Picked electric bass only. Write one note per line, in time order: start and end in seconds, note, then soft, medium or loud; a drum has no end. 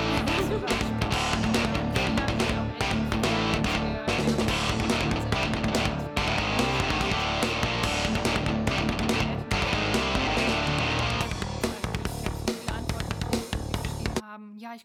0.00 0.16 A1 loud
0.17 0.27 D1 medium
0.28 0.38 D1 medium
0.39 0.58 D1 medium
0.72 0.80 G1 loud
0.81 1.00 D1 medium
1.02 1.11 D1 medium
1.12 1.32 D1 medium
1.33 1.43 D1 medium
1.44 1.54 D1 medium
1.56 1.64 D#1 loud
1.65 1.74 D1 medium
1.75 1.95 D1 medium
1.96 2.06 C2 medium
2.07 2.17 D1 medium
2.17 2.27 D1 medium
2.28 2.38 D1 medium
2.40 2.49 D1 medium
2.49 2.69 D1 medium
2.81 2.91 C2 loud
2.91 3.11 D1 medium
3.12 3.22 D1 medium
3.24 3.53 A1 loud
3.54 3.64 D1 medium
3.64 3.74 D1 medium
3.75 3.95 D1 medium
4.07 4.17 G1 medium
4.18 4.38 D1 medium
4.40 4.48 D1 medium
4.48 4.68 D1 loud
4.69 4.79 D1 medium
4.80 4.90 D1 medium
4.92 5.00 D#1 loud
5.01 5.11 D1 medium
5.11 5.31 D1 medium
5.33 5.42 C2 medium
5.43 5.53 D1 medium
5.54 5.63 D1 medium
5.64 5.74 D1 medium
5.76 5.85 D1 medium
5.85 6.05 D1 medium
6.17 6.27 G1 loud
6.28 6.38 D1 loud
6.38 6.58 G#1 medium
6.59 6.79 C2 loud
6.79 6.90 F1 medium
6.90 7.00 G#1 loud
7.01 7.11 C2 medium
7.11 7.41 D1 medium
7.42 7.62 D#1 medium
7.63 7.83 A#1 medium
7.84 8.04 D1 loud
8.05 8.15 D1 medium
8.16 8.24 D1 medium
8.24 8.35 D#1 loud
8.36 8.46 D1 medium
8.46 8.67 D1 medium
8.68 8.78 C2 medium
8.79 8.89 D1 medium
8.89 8.98 D1 medium
8.99 9.10 D1 medium
9.12 9.20 D1 medium
9.21 9.41 D1 medium
9.52 9.61 G1 loud
9.61 9.72 D1 loud
9.73 9.93 G#1 medium
9.94 10.14 C2 loud
10.15 10.26 F1 medium
10.27 10.36 G#1 loud
10.37 10.47 C2 medium
10.48 10.77 D1 medium
10.79 10.99 D#1 medium
11.00 11.20 A#1 medium
11.21 11.30 D1 medium
11.31 11.41 D#1 medium
11.42 11.61 D1 loud
11.62 11.72 D#1 medium
11.73 muted picked electric bass stroke soft
11.84 11.94 A1 medium
11.94 12.04 D1 medium
12.05 12.25 D1 medium
12.27 12.46 D1 medium
12.69 12.88 D1 medium
12.89 12.99 D1 medium
13.01 13.10 D1 medium
13.10 13.20 G#1 medium
13.22 13.41 D1 medium
13.42 muted picked electric bass stroke soft
13.53 13.72 D1 medium
13.74 13.84 D1 medium
13.84 14.04 D1 medium
14.06 14.15 D1 medium
14.15 14.21 D1 medium